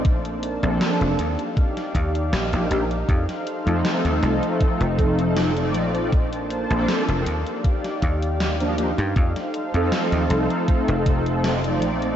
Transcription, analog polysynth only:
X:1
M:4/4
L:1/16
Q:1/4=79
K:Fmix
V:1 name="Analog polysynth"
z3 [F,B,CDA]3 z6 z [F,B,DEG] [F,B,DEG] z | z3 [F,A,CEA]8- [F,A,CEA]2 [F,A,CEd]3 | z3 [F,B,CDA]3 z6 z [F,B,DEG] [F,B,DEG] z | z3 [F,A,CEA]8- [F,A,CEA]2 [F,A,CEd]3 |]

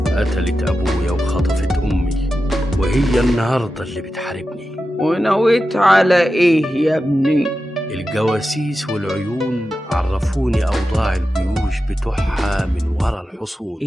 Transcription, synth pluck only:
X:1
M:4/4
L:1/16
Q:1/4=146
K:Bm
V:1 name="Synth pluck"
d4 z2 c2 c3 d3 e2 | f4 z2 d2 c3 B3 A2 | d4 z2 c2 c3 d3 e2 | f4 z2 e8- e2 |
d4 z2 c2 c3 d3 e2 | f4 z2 d2 c3 B3 A2 | d4 z2 c2 c3 d3 e2 | f4 z2 e8- e2 |]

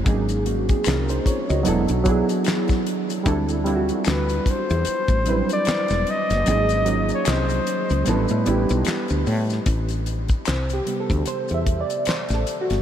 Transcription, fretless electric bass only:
X:1
M:4/4
L:1/16
Q:"Swing 16ths" 1/4=75
K:Dmix
V:1 name="Fretless electric bass" clef=bass
^G,,,4 C,,2 z ^C,, E,,, B,,,2 z4 z | D,,4 D,,2 z E,, z A,,,2 z2 E,,, z F,,, | ^G,,,4 C,,2 z ^C,, A,,, A,, A,,, B,,, z D,, A,,2 | A,,,4 C,,2 z D,, z E,,2 z2 A,,, z G,,, |]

